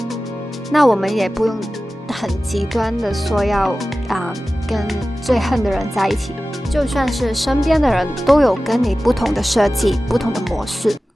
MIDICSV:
0, 0, Header, 1, 6, 480
1, 0, Start_track
1, 0, Tempo, 545455
1, 92, Time_signature, 4, 2, 24, 8
1, 9657, End_track
2, 0, Start_track
2, 0, Title_t, "String section"
2, 0, Program_c, 0, 48
2, 0, Note_on_c, 0, 58, 71
2, 0, Note_on_c, 0, 65, 64
2, 0, Note_on_c, 0, 73, 79
2, 90, Note_on_c, 0, 70, 68
2, 1975, Note_off_c, 0, 58, 0
2, 1975, Note_off_c, 0, 73, 0
2, 1976, Note_off_c, 0, 65, 0
2, 1992, Note_off_c, 0, 70, 0
2, 2013, Note_on_c, 0, 79, 85
2, 2014, Note_on_c, 0, 65, 80
2, 2015, Note_on_c, 0, 73, 76
2, 2016, Note_on_c, 0, 75, 77
2, 3915, Note_off_c, 0, 75, 0
2, 3933, Note_on_c, 0, 77, 77
2, 5817, Note_off_c, 0, 79, 0
2, 5833, Note_off_c, 0, 77, 0
2, 5851, Note_on_c, 0, 70, 76
2, 5851, Note_on_c, 0, 80, 92
2, 7752, Note_off_c, 0, 80, 0
2, 7770, Note_on_c, 0, 79, 92
2, 9656, Note_off_c, 0, 70, 0
2, 9657, Note_off_c, 0, 65, 0
2, 9657, Note_off_c, 0, 73, 0
2, 9657, Note_off_c, 0, 79, 0
2, 9657, End_track
3, 0, Start_track
3, 0, Title_t, "Synth pluck"
3, 0, Program_c, 1, 84
3, 90, Note_on_c, 1, 58, 94
3, 560, Note_off_c, 1, 58, 0
3, 810, Note_on_c, 1, 68, 70
3, 932, Note_off_c, 1, 68, 0
3, 947, Note_on_c, 1, 65, 76
3, 1047, Note_off_c, 1, 65, 0
3, 1055, Note_on_c, 1, 58, 81
3, 1181, Note_off_c, 1, 58, 0
3, 1294, Note_on_c, 1, 61, 73
3, 1420, Note_off_c, 1, 61, 0
3, 1428, Note_on_c, 1, 56, 68
3, 1522, Note_off_c, 1, 56, 0
3, 1531, Note_on_c, 1, 68, 78
3, 1652, Note_off_c, 1, 68, 0
3, 2011, Note_on_c, 1, 58, 104
3, 2481, Note_off_c, 1, 58, 0
3, 2734, Note_on_c, 1, 67, 78
3, 2854, Note_off_c, 1, 67, 0
3, 2867, Note_on_c, 1, 65, 81
3, 2967, Note_off_c, 1, 65, 0
3, 2972, Note_on_c, 1, 58, 79
3, 3100, Note_off_c, 1, 58, 0
3, 3214, Note_on_c, 1, 60, 106
3, 3341, Note_off_c, 1, 60, 0
3, 3347, Note_on_c, 1, 58, 93
3, 3442, Note_off_c, 1, 58, 0
3, 3453, Note_on_c, 1, 58, 107
3, 3922, Note_off_c, 1, 58, 0
3, 4173, Note_on_c, 1, 67, 74
3, 4294, Note_off_c, 1, 67, 0
3, 4307, Note_on_c, 1, 65, 82
3, 4407, Note_off_c, 1, 65, 0
3, 4414, Note_on_c, 1, 58, 90
3, 4541, Note_off_c, 1, 58, 0
3, 4653, Note_on_c, 1, 60, 104
3, 4780, Note_off_c, 1, 60, 0
3, 4788, Note_on_c, 1, 58, 108
3, 4884, Note_off_c, 1, 58, 0
3, 4894, Note_on_c, 1, 58, 94
3, 5362, Note_off_c, 1, 58, 0
3, 5612, Note_on_c, 1, 67, 73
3, 5733, Note_off_c, 1, 67, 0
3, 5748, Note_on_c, 1, 65, 77
3, 5847, Note_off_c, 1, 65, 0
3, 5851, Note_on_c, 1, 58, 81
3, 5979, Note_off_c, 1, 58, 0
3, 6092, Note_on_c, 1, 60, 100
3, 6220, Note_off_c, 1, 60, 0
3, 6229, Note_on_c, 1, 58, 97
3, 6324, Note_off_c, 1, 58, 0
3, 6334, Note_on_c, 1, 58, 110
3, 6802, Note_off_c, 1, 58, 0
3, 7054, Note_on_c, 1, 68, 74
3, 7174, Note_off_c, 1, 68, 0
3, 7190, Note_on_c, 1, 65, 76
3, 7288, Note_off_c, 1, 65, 0
3, 7296, Note_on_c, 1, 58, 85
3, 7422, Note_off_c, 1, 58, 0
3, 7537, Note_on_c, 1, 60, 100
3, 7662, Note_off_c, 1, 60, 0
3, 7672, Note_on_c, 1, 58, 104
3, 7767, Note_off_c, 1, 58, 0
3, 7777, Note_on_c, 1, 58, 101
3, 8244, Note_off_c, 1, 58, 0
3, 8496, Note_on_c, 1, 68, 75
3, 8615, Note_off_c, 1, 68, 0
3, 8633, Note_on_c, 1, 65, 80
3, 8730, Note_off_c, 1, 65, 0
3, 8737, Note_on_c, 1, 58, 81
3, 8862, Note_off_c, 1, 58, 0
3, 8974, Note_on_c, 1, 61, 78
3, 9101, Note_off_c, 1, 61, 0
3, 9109, Note_on_c, 1, 56, 77
3, 9202, Note_off_c, 1, 56, 0
3, 9213, Note_on_c, 1, 68, 78
3, 9334, Note_off_c, 1, 68, 0
3, 9657, End_track
4, 0, Start_track
4, 0, Title_t, "Tine electric piano"
4, 0, Program_c, 2, 4
4, 0, Control_c, 2, 64, 127
4, 0, Note_on_c, 2, 48, 79
4, 0, Note_on_c, 2, 53, 70
4, 0, Note_on_c, 2, 58, 67
4, 0, Note_on_c, 2, 63, 72
4, 0, Note_on_c, 2, 68, 83
4, 71, Note_off_c, 2, 48, 0
4, 71, Note_on_c, 2, 48, 82
4, 79, Note_off_c, 2, 53, 0
4, 79, Note_on_c, 2, 53, 68
4, 88, Note_off_c, 2, 58, 0
4, 88, Note_on_c, 2, 58, 70
4, 97, Note_off_c, 2, 63, 0
4, 97, Note_on_c, 2, 63, 68
4, 106, Note_off_c, 2, 68, 0
4, 106, Note_on_c, 2, 68, 85
4, 776, Note_off_c, 2, 48, 0
4, 780, Note_off_c, 2, 53, 0
4, 784, Note_off_c, 2, 58, 0
4, 789, Note_off_c, 2, 63, 0
4, 793, Note_off_c, 2, 68, 0
4, 800, Note_on_c, 2, 48, 68
4, 804, Note_on_c, 2, 53, 66
4, 808, Note_on_c, 2, 58, 69
4, 813, Note_on_c, 2, 63, 66
4, 818, Note_on_c, 2, 68, 75
4, 951, Note_off_c, 2, 48, 0
4, 953, Note_off_c, 2, 53, 0
4, 955, Note_off_c, 2, 58, 0
4, 957, Note_off_c, 2, 63, 0
4, 960, Note_off_c, 2, 68, 0
4, 1993, Note_on_c, 2, 48, 86
4, 2003, Note_on_c, 2, 53, 77
4, 2009, Note_on_c, 2, 58, 78
4, 2019, Note_on_c, 2, 63, 81
4, 2022, Control_c, 2, 64, 0
4, 2028, Note_on_c, 2, 67, 93
4, 2153, Control_c, 2, 64, 127
4, 2697, Note_off_c, 2, 48, 0
4, 2702, Note_off_c, 2, 53, 0
4, 2705, Note_off_c, 2, 58, 0
4, 2710, Note_off_c, 2, 63, 0
4, 2714, Note_off_c, 2, 67, 0
4, 2721, Note_on_c, 2, 48, 85
4, 2726, Note_on_c, 2, 53, 74
4, 2730, Note_on_c, 2, 58, 71
4, 2735, Note_on_c, 2, 63, 75
4, 2739, Note_on_c, 2, 67, 91
4, 2871, Note_off_c, 2, 48, 0
4, 2874, Note_off_c, 2, 53, 0
4, 2876, Note_off_c, 2, 58, 0
4, 2878, Note_off_c, 2, 63, 0
4, 2881, Note_off_c, 2, 67, 0
4, 3441, Note_on_c, 2, 48, 87
4, 3444, Note_on_c, 2, 53, 81
4, 3450, Note_on_c, 2, 58, 72
4, 3454, Note_on_c, 2, 63, 76
4, 3457, Note_on_c, 2, 67, 93
4, 3901, Note_off_c, 2, 48, 0
4, 3902, Note_off_c, 2, 53, 0
4, 3906, Note_off_c, 2, 58, 0
4, 3907, Note_off_c, 2, 63, 0
4, 3909, Note_off_c, 2, 67, 0
4, 3917, Note_on_c, 2, 48, 85
4, 3926, Note_on_c, 2, 53, 74
4, 3936, Note_on_c, 2, 58, 82
4, 3945, Note_on_c, 2, 63, 79
4, 3952, Note_on_c, 2, 67, 93
4, 4619, Note_off_c, 2, 48, 0
4, 4623, Note_off_c, 2, 53, 0
4, 4628, Note_off_c, 2, 58, 0
4, 4633, Note_off_c, 2, 63, 0
4, 4636, Note_off_c, 2, 67, 0
4, 4644, Note_on_c, 2, 48, 82
4, 4648, Note_on_c, 2, 53, 72
4, 4651, Note_on_c, 2, 58, 75
4, 4655, Note_on_c, 2, 63, 75
4, 4658, Note_on_c, 2, 67, 96
4, 4793, Note_off_c, 2, 48, 0
4, 4795, Note_off_c, 2, 53, 0
4, 4796, Note_off_c, 2, 58, 0
4, 4798, Note_off_c, 2, 63, 0
4, 4800, Note_off_c, 2, 67, 0
4, 5360, Note_on_c, 2, 48, 86
4, 5365, Note_on_c, 2, 53, 80
4, 5368, Note_on_c, 2, 58, 82
4, 5372, Note_on_c, 2, 63, 76
4, 5379, Note_on_c, 2, 67, 91
4, 5820, Note_off_c, 2, 48, 0
4, 5823, Note_off_c, 2, 53, 0
4, 5825, Note_off_c, 2, 58, 0
4, 5827, Note_off_c, 2, 63, 0
4, 5830, Note_off_c, 2, 67, 0
4, 5834, Note_on_c, 2, 48, 90
4, 5841, Note_on_c, 2, 53, 76
4, 5850, Note_on_c, 2, 58, 80
4, 5859, Note_on_c, 2, 63, 75
4, 5864, Control_c, 2, 64, 0
4, 5868, Note_on_c, 2, 68, 93
4, 5999, Control_c, 2, 64, 127
4, 6537, Note_off_c, 2, 48, 0
4, 6541, Note_off_c, 2, 53, 0
4, 6546, Note_off_c, 2, 58, 0
4, 6550, Note_off_c, 2, 63, 0
4, 6554, Note_off_c, 2, 68, 0
4, 6564, Note_on_c, 2, 48, 82
4, 6565, Note_on_c, 2, 53, 78
4, 6573, Note_on_c, 2, 58, 74
4, 6575, Note_on_c, 2, 63, 81
4, 6578, Note_on_c, 2, 68, 91
4, 6713, Note_off_c, 2, 48, 0
4, 6714, Note_off_c, 2, 53, 0
4, 6717, Note_off_c, 2, 58, 0
4, 6718, Note_off_c, 2, 63, 0
4, 6720, Note_off_c, 2, 68, 0
4, 7280, Note_on_c, 2, 48, 86
4, 7284, Note_on_c, 2, 53, 79
4, 7289, Note_on_c, 2, 58, 75
4, 7292, Note_on_c, 2, 63, 81
4, 7297, Note_on_c, 2, 68, 93
4, 7740, Note_off_c, 2, 48, 0
4, 7743, Note_off_c, 2, 53, 0
4, 7745, Note_off_c, 2, 58, 0
4, 7747, Note_off_c, 2, 63, 0
4, 7749, Note_off_c, 2, 68, 0
4, 7755, Note_on_c, 2, 48, 83
4, 7764, Note_on_c, 2, 53, 80
4, 7773, Note_on_c, 2, 58, 77
4, 7781, Note_on_c, 2, 63, 73
4, 7792, Note_on_c, 2, 68, 95
4, 8458, Note_off_c, 2, 48, 0
4, 8463, Note_off_c, 2, 53, 0
4, 8467, Note_off_c, 2, 58, 0
4, 8471, Note_off_c, 2, 63, 0
4, 8477, Note_off_c, 2, 68, 0
4, 8486, Note_on_c, 2, 48, 82
4, 8492, Note_on_c, 2, 53, 77
4, 8495, Note_on_c, 2, 58, 76
4, 8499, Note_on_c, 2, 63, 74
4, 8505, Note_on_c, 2, 68, 95
4, 8634, Note_off_c, 2, 48, 0
4, 8637, Note_off_c, 2, 53, 0
4, 8639, Note_off_c, 2, 58, 0
4, 8641, Note_off_c, 2, 63, 0
4, 8644, Note_off_c, 2, 68, 0
4, 9657, End_track
5, 0, Start_track
5, 0, Title_t, "Analog synth bass"
5, 0, Program_c, 3, 38
5, 2013, Note_on_c, 3, 39, 101
5, 2330, Note_off_c, 3, 39, 0
5, 2388, Note_on_c, 3, 39, 80
5, 2465, Note_off_c, 3, 39, 0
5, 2731, Note_on_c, 3, 39, 93
5, 3049, Note_off_c, 3, 39, 0
5, 3108, Note_on_c, 3, 27, 98
5, 3185, Note_off_c, 3, 27, 0
5, 3454, Note_on_c, 3, 34, 89
5, 3552, Note_off_c, 3, 34, 0
5, 3932, Note_on_c, 3, 39, 100
5, 4250, Note_off_c, 3, 39, 0
5, 4305, Note_on_c, 3, 39, 80
5, 4383, Note_off_c, 3, 39, 0
5, 4650, Note_on_c, 3, 39, 96
5, 4969, Note_off_c, 3, 39, 0
5, 5024, Note_on_c, 3, 27, 87
5, 5103, Note_off_c, 3, 27, 0
5, 5371, Note_on_c, 3, 34, 91
5, 5471, Note_off_c, 3, 34, 0
5, 5852, Note_on_c, 3, 34, 96
5, 6170, Note_off_c, 3, 34, 0
5, 6226, Note_on_c, 3, 34, 83
5, 6304, Note_off_c, 3, 34, 0
5, 6573, Note_on_c, 3, 34, 103
5, 6890, Note_off_c, 3, 34, 0
5, 6948, Note_on_c, 3, 46, 92
5, 7025, Note_off_c, 3, 46, 0
5, 7293, Note_on_c, 3, 29, 93
5, 7391, Note_off_c, 3, 29, 0
5, 7775, Note_on_c, 3, 34, 101
5, 8091, Note_off_c, 3, 34, 0
5, 8149, Note_on_c, 3, 34, 84
5, 8225, Note_off_c, 3, 34, 0
5, 8494, Note_on_c, 3, 34, 96
5, 8811, Note_off_c, 3, 34, 0
5, 8869, Note_on_c, 3, 46, 96
5, 8945, Note_off_c, 3, 46, 0
5, 9213, Note_on_c, 3, 29, 90
5, 9311, Note_off_c, 3, 29, 0
5, 9657, End_track
6, 0, Start_track
6, 0, Title_t, "Drums"
6, 91, Note_on_c, 9, 82, 51
6, 179, Note_off_c, 9, 82, 0
6, 225, Note_on_c, 9, 82, 32
6, 313, Note_off_c, 9, 82, 0
6, 464, Note_on_c, 9, 82, 62
6, 552, Note_off_c, 9, 82, 0
6, 571, Note_on_c, 9, 82, 51
6, 659, Note_off_c, 9, 82, 0
6, 707, Note_on_c, 9, 82, 32
6, 795, Note_off_c, 9, 82, 0
6, 947, Note_on_c, 9, 82, 65
6, 1035, Note_off_c, 9, 82, 0
6, 1052, Note_on_c, 9, 82, 54
6, 1140, Note_off_c, 9, 82, 0
6, 1187, Note_on_c, 9, 82, 32
6, 1275, Note_off_c, 9, 82, 0
6, 1428, Note_on_c, 9, 82, 62
6, 1516, Note_off_c, 9, 82, 0
6, 1533, Note_on_c, 9, 82, 53
6, 1621, Note_off_c, 9, 82, 0
6, 1668, Note_on_c, 9, 82, 31
6, 1756, Note_off_c, 9, 82, 0
6, 1908, Note_on_c, 9, 82, 64
6, 1996, Note_off_c, 9, 82, 0
6, 2012, Note_on_c, 9, 36, 100
6, 2014, Note_on_c, 9, 82, 58
6, 2100, Note_off_c, 9, 36, 0
6, 2102, Note_off_c, 9, 82, 0
6, 2148, Note_on_c, 9, 82, 32
6, 2236, Note_off_c, 9, 82, 0
6, 2388, Note_on_c, 9, 26, 89
6, 2389, Note_on_c, 9, 82, 71
6, 2476, Note_off_c, 9, 26, 0
6, 2477, Note_off_c, 9, 82, 0
6, 2492, Note_on_c, 9, 36, 99
6, 2493, Note_on_c, 9, 82, 57
6, 2580, Note_off_c, 9, 36, 0
6, 2581, Note_off_c, 9, 82, 0
6, 2627, Note_on_c, 9, 82, 33
6, 2715, Note_off_c, 9, 82, 0
6, 2867, Note_on_c, 9, 82, 68
6, 2955, Note_off_c, 9, 82, 0
6, 2972, Note_on_c, 9, 82, 57
6, 2973, Note_on_c, 9, 36, 97
6, 3060, Note_off_c, 9, 82, 0
6, 3061, Note_off_c, 9, 36, 0
6, 3107, Note_on_c, 9, 82, 31
6, 3195, Note_off_c, 9, 82, 0
6, 3347, Note_on_c, 9, 82, 68
6, 3435, Note_off_c, 9, 82, 0
6, 3452, Note_on_c, 9, 26, 90
6, 3453, Note_on_c, 9, 36, 106
6, 3453, Note_on_c, 9, 82, 61
6, 3540, Note_off_c, 9, 26, 0
6, 3541, Note_off_c, 9, 36, 0
6, 3541, Note_off_c, 9, 82, 0
6, 3587, Note_on_c, 9, 82, 32
6, 3675, Note_off_c, 9, 82, 0
6, 3827, Note_on_c, 9, 82, 65
6, 3915, Note_off_c, 9, 82, 0
6, 3932, Note_on_c, 9, 36, 110
6, 3934, Note_on_c, 9, 82, 58
6, 4020, Note_off_c, 9, 36, 0
6, 4022, Note_off_c, 9, 82, 0
6, 4069, Note_on_c, 9, 82, 35
6, 4157, Note_off_c, 9, 82, 0
6, 4309, Note_on_c, 9, 26, 82
6, 4310, Note_on_c, 9, 82, 75
6, 4397, Note_off_c, 9, 26, 0
6, 4398, Note_off_c, 9, 82, 0
6, 4411, Note_on_c, 9, 36, 113
6, 4414, Note_on_c, 9, 82, 57
6, 4499, Note_off_c, 9, 36, 0
6, 4502, Note_off_c, 9, 82, 0
6, 4548, Note_on_c, 9, 82, 35
6, 4636, Note_off_c, 9, 82, 0
6, 4788, Note_on_c, 9, 82, 72
6, 4876, Note_off_c, 9, 82, 0
6, 4891, Note_on_c, 9, 36, 108
6, 4894, Note_on_c, 9, 82, 57
6, 4979, Note_off_c, 9, 36, 0
6, 4982, Note_off_c, 9, 82, 0
6, 5030, Note_on_c, 9, 82, 35
6, 5118, Note_off_c, 9, 82, 0
6, 5269, Note_on_c, 9, 82, 67
6, 5357, Note_off_c, 9, 82, 0
6, 5371, Note_on_c, 9, 36, 109
6, 5375, Note_on_c, 9, 26, 85
6, 5375, Note_on_c, 9, 82, 63
6, 5459, Note_off_c, 9, 36, 0
6, 5463, Note_off_c, 9, 26, 0
6, 5463, Note_off_c, 9, 82, 0
6, 5508, Note_on_c, 9, 82, 34
6, 5596, Note_off_c, 9, 82, 0
6, 5749, Note_on_c, 9, 82, 72
6, 5837, Note_off_c, 9, 82, 0
6, 5851, Note_on_c, 9, 36, 116
6, 5855, Note_on_c, 9, 82, 59
6, 5939, Note_off_c, 9, 36, 0
6, 5943, Note_off_c, 9, 82, 0
6, 5991, Note_on_c, 9, 82, 37
6, 6079, Note_off_c, 9, 82, 0
6, 6229, Note_on_c, 9, 26, 83
6, 6229, Note_on_c, 9, 82, 75
6, 6317, Note_off_c, 9, 26, 0
6, 6317, Note_off_c, 9, 82, 0
6, 6331, Note_on_c, 9, 36, 110
6, 6335, Note_on_c, 9, 82, 62
6, 6419, Note_off_c, 9, 36, 0
6, 6423, Note_off_c, 9, 82, 0
6, 6470, Note_on_c, 9, 82, 36
6, 6558, Note_off_c, 9, 82, 0
6, 6711, Note_on_c, 9, 82, 74
6, 6799, Note_off_c, 9, 82, 0
6, 6812, Note_on_c, 9, 36, 118
6, 6814, Note_on_c, 9, 82, 63
6, 6900, Note_off_c, 9, 36, 0
6, 6902, Note_off_c, 9, 82, 0
6, 6949, Note_on_c, 9, 82, 33
6, 7037, Note_off_c, 9, 82, 0
6, 7190, Note_on_c, 9, 82, 76
6, 7278, Note_off_c, 9, 82, 0
6, 7293, Note_on_c, 9, 36, 106
6, 7296, Note_on_c, 9, 26, 89
6, 7296, Note_on_c, 9, 82, 62
6, 7381, Note_off_c, 9, 36, 0
6, 7384, Note_off_c, 9, 26, 0
6, 7384, Note_off_c, 9, 82, 0
6, 7430, Note_on_c, 9, 82, 35
6, 7518, Note_off_c, 9, 82, 0
6, 7669, Note_on_c, 9, 82, 75
6, 7757, Note_off_c, 9, 82, 0
6, 7774, Note_on_c, 9, 36, 110
6, 7775, Note_on_c, 9, 82, 63
6, 7862, Note_off_c, 9, 36, 0
6, 7863, Note_off_c, 9, 82, 0
6, 7909, Note_on_c, 9, 82, 35
6, 7997, Note_off_c, 9, 82, 0
6, 8149, Note_on_c, 9, 26, 84
6, 8149, Note_on_c, 9, 82, 76
6, 8237, Note_off_c, 9, 26, 0
6, 8237, Note_off_c, 9, 82, 0
6, 8253, Note_on_c, 9, 36, 115
6, 8255, Note_on_c, 9, 82, 59
6, 8341, Note_off_c, 9, 36, 0
6, 8343, Note_off_c, 9, 82, 0
6, 8390, Note_on_c, 9, 82, 34
6, 8478, Note_off_c, 9, 82, 0
6, 8629, Note_on_c, 9, 82, 73
6, 8717, Note_off_c, 9, 82, 0
6, 8733, Note_on_c, 9, 36, 117
6, 8735, Note_on_c, 9, 82, 60
6, 8821, Note_off_c, 9, 36, 0
6, 8823, Note_off_c, 9, 82, 0
6, 8868, Note_on_c, 9, 82, 36
6, 8956, Note_off_c, 9, 82, 0
6, 9107, Note_on_c, 9, 82, 75
6, 9195, Note_off_c, 9, 82, 0
6, 9212, Note_on_c, 9, 26, 81
6, 9212, Note_on_c, 9, 36, 108
6, 9212, Note_on_c, 9, 82, 62
6, 9300, Note_off_c, 9, 26, 0
6, 9300, Note_off_c, 9, 36, 0
6, 9300, Note_off_c, 9, 82, 0
6, 9346, Note_on_c, 9, 82, 37
6, 9434, Note_off_c, 9, 82, 0
6, 9587, Note_on_c, 9, 82, 67
6, 9657, Note_off_c, 9, 82, 0
6, 9657, End_track
0, 0, End_of_file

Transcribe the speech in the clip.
那我们也不用很极端的说要啊跟最恨的人在一起，就算是身边的人都有跟你不同的设计、不同的模式，